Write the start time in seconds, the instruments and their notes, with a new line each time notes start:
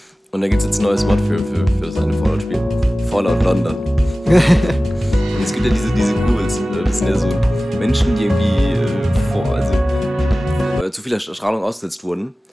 0.51 fingered electric bass G#1, tine electric piano G#3 D#4 F#4 B4, kick, closed hi-hat
0.68 closed hi-hat
0.80 closed hi-hat, muted conga, high conga
0.96 fingered electric bass G#1, tine electric piano G#3 D#4 F#4 B4, snare, closed hi-hat
1.10 fingered electric bass G#2, kick, snare, muted conga
1.26 closed hi-hat
1.38 closed hi-hat, muted conga, high conga, low conga
1.55 fingered electric bass F#2, closed hi-hat
1.67 kick, closed hi-hat, low conga
1.83 closed hi-hat
1.95 fingered electric bass D#2, tine electric piano G#3 D#4 F#4 B4, closed hi-hat, muted conga, high conga
2.12 closed hi-hat, high conga
2.25 fingered electric bass G#2, kick, snare, muted conga
2.41 closed hi-hat
2.53 fingered electric bass A#1, tine electric piano A#3 F4 G#4 C#5, closed hi-hat, muted conga, low conga
2.70 fingered electric bass A1, closed hi-hat
2.82 fingered electric bass A#1, kick, closed hi-hat, muted conga
2.99 closed hi-hat
3.11 closed hi-hat, muted conga, high conga
3.27 fingered electric bass A#1, tine electric piano A#3 F4 G#4 C#5, snare, closed hi-hat
3.41 fingered electric bass A#2, kick, snare
3.57 closed hi-hat
3.69 closed hi-hat, muted conga, high conga, low conga
3.86 fingered electric bass C#2, closed hi-hat
3.98 kick, closed hi-hat, low conga
4.14 closed hi-hat
4.26 fingered electric bass A#1, tine electric piano A#3 F4 G#4 C#5, closed hi-hat, muted conga, high conga
4.43 closed hi-hat, high conga
4.56 kick, snare, muted conga
4.72 fingered electric bass C#2, closed hi-hat
4.84 fingered electric bass F#1, closed hi-hat, low conga
5.01 fingered electric bass G1, closed hi-hat
5.12 fingered electric bass G#1, string section B2 G#3 F#4, tine electric piano G#3 D#4 F#4 B4, kick, crash, muted conga
5.29 closed hi-hat
5.42 closed hi-hat, high conga
5.58 fingered electric bass G#1, snare, closed hi-hat
5.71 kick, snare, muted conga
5.87 fingered electric bass B1, closed hi-hat
5.99 tine electric piano G#3 D#4 F#4 B4, open hi-hat, muted conga, high conga, low conga
6.16 fingered electric bass F#1, closed hi-hat
6.28 fingered electric bass G#1, kick, closed hi-hat
6.44 closed hi-hat
6.56 closed hi-hat, high conga
6.73 closed hi-hat, high conga
6.86 kick, snare, muted conga
7.01 fingered electric bass B1, tine electric piano G#3 D#4 F#4 C#5, closed hi-hat
7.14 fingered electric bass A#1, tine electric piano A#2 A#3 G#4 B4, string section C#3 A#3 G#4, closed hi-hat, muted conga, low conga
7.22 tine electric piano C#5
7.31 fingered electric bass A1, closed hi-hat
7.43 fingered electric bass A#1, kick, closed hi-hat, muted conga
7.59 closed hi-hat
7.72 closed hi-hat, muted conga, high conga
7.88 fingered electric bass C#2, closed hi-hat
8.01 kick, snare
8.17 closed hi-hat
8.29 fingered electric bass F2, tine electric piano A#2 A#3 G#4 C#5, open hi-hat, high conga, low conga
8.47 closed hi-hat
8.58 muted fingered electric bass stroke, kick, closed hi-hat, muted conga
8.75 fingered electric bass A#2, closed hi-hat
8.87 closed hi-hat, high conga
9.03 fingered electric bass F2, closed hi-hat, high conga
9.15 fingered electric bass G#2, tine electric piano C#5, kick, snare, muted conga
9.31 tine electric piano F5, closed hi-hat
9.44 fingered electric bass C2, tine electric piano D#5, closed hi-hat, low conga
9.61 tine electric piano C#5, closed hi-hat
9.72 fingered electric bass C#2, tine electric piano C#3 B3 F#4 C#5, string section B3 F#4, kick, closed hi-hat, muted conga
9.89 closed hi-hat
10.02 closed hi-hat, high conga
10.18 fingered electric bass C#2, snare, closed hi-hat
10.31 kick, snare
10.47 fingered electric bass D#2, closed hi-hat
10.59 tine electric piano C#3 B3 F4 C#5, open hi-hat, muted conga, high conga, low conga
10.66 tine electric piano F#4
10.76 fingered electric bass G#1, closed hi-hat